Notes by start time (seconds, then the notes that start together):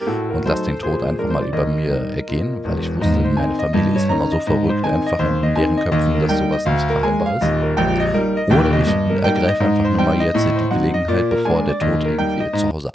0.07 A2 F#4 A4
0.30 F#4 A#4
0.45 F#3 A3 D#4 A4 C5
0.83 A#2 G#4 C5
1.18 F3 G#3 D4 A#4
1.30 C5
1.41 D5
1.53 D#2 A#4 D#5
1.90 D#3 G3 D#4
2.28 A#2
2.64 E1 E2
3.01 G#2 D#5
3.24 C5
3.37 D#3 C4 D#4 G#5
3.59 D#5
3.73 G2 D#5
3.96 C#5
4.09 D#3 C#4 D#4 A#5
4.32 D#5
4.47 G#2 D#5
4.69 C5
4.83 D#3 C4 D#4 G#5
5.06 D#5
5.19 D#2 C5
5.43 D#5
5.56 D#3 C4 D#4 G#5
5.77 D#5
5.92 D#2 D#5
6.14 A#4
6.29 G3 A#3 D#4 G5
6.53 D#5
6.66 D2 F5
6.90 A#4
7.03 G#3 A#3 G#5
7.26 F5
7.41 D#1 D#2 D#5
7.63 A#4
7.77 A#0 A#1 G5
8.00 D#5
8.14 G3 A#3 D#4 A#4
8.37 D#5
8.50 D#1 D#2 G5
8.73 D#5
8.87 G2 D#5
9.10 A#4
9.24 G3 A#3 D#4 G5
9.48 D#5
9.60 G#2 D#5
9.85 C5
9.98 G3 C4 D#4 G5
10.20 D#5
10.34 A2 D#5
10.56 C5
10.71 F#3 C4 D#4 F#5
10.94 D#5
11.08 A#2 D5
11.31 A#4
11.45 G#3 A#3 D4 G#5
11.68 D5
11.81 D#2 D#5
12.05 A#4
12.18 G3 A#3 D#4 G5
12.40 D#5
12.53 G#2 D#5